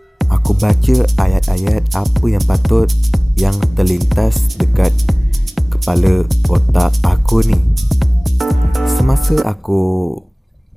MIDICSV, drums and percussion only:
0, 0, Header, 1, 2, 480
1, 0, Start_track
1, 0, Tempo, 487805
1, 210, Time_signature, 4, 2, 24, 8
1, 9285, End_track
2, 0, Start_track
2, 0, Title_t, "Drums"
2, 207, Note_on_c, 9, 36, 105
2, 210, Note_on_c, 9, 69, 33
2, 305, Note_off_c, 9, 36, 0
2, 308, Note_off_c, 9, 69, 0
2, 450, Note_on_c, 9, 69, 79
2, 548, Note_off_c, 9, 69, 0
2, 586, Note_on_c, 9, 69, 46
2, 684, Note_off_c, 9, 69, 0
2, 687, Note_on_c, 9, 36, 103
2, 688, Note_on_c, 9, 69, 34
2, 785, Note_off_c, 9, 36, 0
2, 786, Note_off_c, 9, 69, 0
2, 929, Note_on_c, 9, 69, 80
2, 1028, Note_off_c, 9, 69, 0
2, 1067, Note_on_c, 9, 69, 47
2, 1165, Note_on_c, 9, 36, 98
2, 1166, Note_off_c, 9, 69, 0
2, 1172, Note_on_c, 9, 69, 35
2, 1264, Note_off_c, 9, 36, 0
2, 1270, Note_off_c, 9, 69, 0
2, 1409, Note_on_c, 9, 69, 81
2, 1508, Note_off_c, 9, 69, 0
2, 1544, Note_on_c, 9, 69, 45
2, 1643, Note_off_c, 9, 69, 0
2, 1646, Note_on_c, 9, 36, 105
2, 1648, Note_on_c, 9, 69, 35
2, 1744, Note_off_c, 9, 36, 0
2, 1746, Note_off_c, 9, 69, 0
2, 1886, Note_on_c, 9, 69, 78
2, 1985, Note_off_c, 9, 69, 0
2, 2023, Note_on_c, 9, 69, 46
2, 2121, Note_off_c, 9, 69, 0
2, 2127, Note_on_c, 9, 36, 108
2, 2127, Note_on_c, 9, 69, 36
2, 2225, Note_off_c, 9, 36, 0
2, 2225, Note_off_c, 9, 69, 0
2, 2367, Note_on_c, 9, 69, 85
2, 2466, Note_off_c, 9, 69, 0
2, 2503, Note_on_c, 9, 36, 56
2, 2506, Note_on_c, 9, 69, 48
2, 2602, Note_off_c, 9, 36, 0
2, 2604, Note_off_c, 9, 69, 0
2, 2607, Note_on_c, 9, 36, 114
2, 2610, Note_on_c, 9, 69, 37
2, 2706, Note_off_c, 9, 36, 0
2, 2709, Note_off_c, 9, 69, 0
2, 2848, Note_on_c, 9, 69, 88
2, 2946, Note_off_c, 9, 69, 0
2, 2986, Note_on_c, 9, 69, 48
2, 3084, Note_off_c, 9, 69, 0
2, 3087, Note_on_c, 9, 36, 108
2, 3092, Note_on_c, 9, 69, 37
2, 3186, Note_off_c, 9, 36, 0
2, 3190, Note_off_c, 9, 69, 0
2, 3329, Note_on_c, 9, 69, 88
2, 3427, Note_off_c, 9, 69, 0
2, 3466, Note_on_c, 9, 69, 47
2, 3564, Note_off_c, 9, 69, 0
2, 3568, Note_on_c, 9, 36, 111
2, 3569, Note_on_c, 9, 69, 37
2, 3666, Note_off_c, 9, 36, 0
2, 3668, Note_off_c, 9, 69, 0
2, 3807, Note_on_c, 9, 69, 85
2, 3905, Note_off_c, 9, 69, 0
2, 3946, Note_on_c, 9, 69, 49
2, 4044, Note_off_c, 9, 69, 0
2, 4049, Note_on_c, 9, 36, 109
2, 4049, Note_on_c, 9, 69, 37
2, 4147, Note_off_c, 9, 36, 0
2, 4148, Note_off_c, 9, 69, 0
2, 4288, Note_on_c, 9, 69, 87
2, 4387, Note_off_c, 9, 69, 0
2, 4428, Note_on_c, 9, 69, 48
2, 4527, Note_off_c, 9, 69, 0
2, 4528, Note_on_c, 9, 36, 114
2, 4532, Note_on_c, 9, 69, 36
2, 4627, Note_off_c, 9, 36, 0
2, 4630, Note_off_c, 9, 69, 0
2, 4770, Note_on_c, 9, 69, 88
2, 4868, Note_off_c, 9, 69, 0
2, 4907, Note_on_c, 9, 69, 49
2, 5006, Note_off_c, 9, 69, 0
2, 5007, Note_on_c, 9, 36, 110
2, 5011, Note_on_c, 9, 69, 37
2, 5105, Note_off_c, 9, 36, 0
2, 5109, Note_off_c, 9, 69, 0
2, 5250, Note_on_c, 9, 69, 84
2, 5348, Note_off_c, 9, 69, 0
2, 5387, Note_on_c, 9, 69, 49
2, 5485, Note_off_c, 9, 69, 0
2, 5486, Note_on_c, 9, 36, 112
2, 5490, Note_on_c, 9, 69, 38
2, 5585, Note_off_c, 9, 36, 0
2, 5589, Note_off_c, 9, 69, 0
2, 5732, Note_on_c, 9, 69, 86
2, 5830, Note_off_c, 9, 69, 0
2, 5866, Note_on_c, 9, 69, 48
2, 5964, Note_off_c, 9, 69, 0
2, 5967, Note_on_c, 9, 36, 110
2, 5969, Note_on_c, 9, 69, 36
2, 6065, Note_off_c, 9, 36, 0
2, 6067, Note_off_c, 9, 69, 0
2, 6211, Note_on_c, 9, 69, 86
2, 6310, Note_off_c, 9, 69, 0
2, 6343, Note_on_c, 9, 36, 59
2, 6347, Note_on_c, 9, 69, 50
2, 6442, Note_off_c, 9, 36, 0
2, 6445, Note_off_c, 9, 69, 0
2, 6448, Note_on_c, 9, 36, 112
2, 6451, Note_on_c, 9, 69, 36
2, 6546, Note_off_c, 9, 36, 0
2, 6549, Note_off_c, 9, 69, 0
2, 6691, Note_on_c, 9, 69, 85
2, 6789, Note_off_c, 9, 69, 0
2, 6827, Note_on_c, 9, 69, 49
2, 6925, Note_off_c, 9, 69, 0
2, 6927, Note_on_c, 9, 36, 105
2, 6931, Note_on_c, 9, 69, 37
2, 7025, Note_off_c, 9, 36, 0
2, 7029, Note_off_c, 9, 69, 0
2, 7168, Note_on_c, 9, 69, 83
2, 7266, Note_off_c, 9, 69, 0
2, 7304, Note_on_c, 9, 69, 48
2, 7403, Note_off_c, 9, 69, 0
2, 7407, Note_on_c, 9, 36, 112
2, 7410, Note_on_c, 9, 69, 36
2, 7506, Note_off_c, 9, 36, 0
2, 7509, Note_off_c, 9, 69, 0
2, 7649, Note_on_c, 9, 69, 86
2, 7747, Note_off_c, 9, 69, 0
2, 7786, Note_on_c, 9, 69, 49
2, 7885, Note_off_c, 9, 69, 0
2, 7888, Note_on_c, 9, 36, 106
2, 7891, Note_on_c, 9, 69, 35
2, 7987, Note_off_c, 9, 36, 0
2, 7990, Note_off_c, 9, 69, 0
2, 8132, Note_on_c, 9, 69, 85
2, 8230, Note_off_c, 9, 69, 0
2, 8267, Note_on_c, 9, 69, 48
2, 8365, Note_off_c, 9, 69, 0
2, 8367, Note_on_c, 9, 69, 34
2, 8370, Note_on_c, 9, 36, 106
2, 8466, Note_off_c, 9, 69, 0
2, 8468, Note_off_c, 9, 36, 0
2, 8609, Note_on_c, 9, 69, 85
2, 8707, Note_off_c, 9, 69, 0
2, 8748, Note_on_c, 9, 69, 47
2, 8846, Note_off_c, 9, 69, 0
2, 8850, Note_on_c, 9, 36, 101
2, 8850, Note_on_c, 9, 69, 36
2, 8948, Note_off_c, 9, 36, 0
2, 8949, Note_off_c, 9, 69, 0
2, 9090, Note_on_c, 9, 69, 84
2, 9189, Note_off_c, 9, 69, 0
2, 9226, Note_on_c, 9, 69, 47
2, 9285, Note_off_c, 9, 69, 0
2, 9285, End_track
0, 0, End_of_file